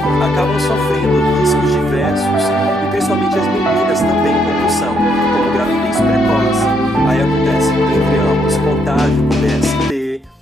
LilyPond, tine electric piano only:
<<
  \new Staff \with { instrumentName = "Tine electric piano" } { \time 6/8 \key g \major \tempo 4. = 61 <b d' g' b'>4 r8 <a d' fis' a'>4 r8 | <g b d' fis''>4 r8 <g b d' ees' e'>4 r8 | <gis b d' e'>4 r8 <gis b d' e'>4 r8 | <g a c' e'>4 r8 <g c' d' e'>4 r8 |
<g d' g' b'>4 r8 <a c' d' fis'>4 r8 | }
  \new Staff \with { instrumentName = "Tine electric piano" } { \clef bass \time 6/8 \key g \major <d, d>4. <d, d>4. | g,2. | <e, e>2. | <a,, a,>4. <d, d>4. |
<d, d>4. <d, d>4. | }
>>